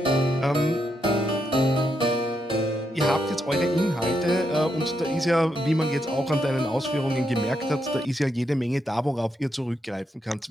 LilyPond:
<<
  \new Staff \with { instrumentName = "Harpsichord" } { \time 4/4 \key f \mixolydian \tempo 4 = 59 f'4 ees'16 d'16 c'16 ees'16 f'4 g'8 a'16 bes'16 | a'2.~ a'8 r8 | }
  \new Staff \with { instrumentName = "Harpsichord" } { \time 4/4 \key f \mixolydian << { <c d''>8 <bes, ees''>8 <a, f''>8 <c ees''>8 <bes, d''>8 <a, c''>8 <g, bes'>8 <f, c''>8 | <f, a''>2.~ <f, a''>8 r8 | } \\ { a4 g8 a8 bes4 d'4 | c'16 bes16 a16 bes16 c'8 a16 bes16 c'16 d'16 ees'16 d'16 c'16 bes16 c'16 d'16 | } >> }
>>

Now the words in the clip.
ähm, ihr habt jetzt eure Inhalte äh, und da ist ja, wie man jetzt auch an deinen Ausführungen gemerkt hat, da ist ja jede Menge da, worauf ihr zurückgreifen könnt.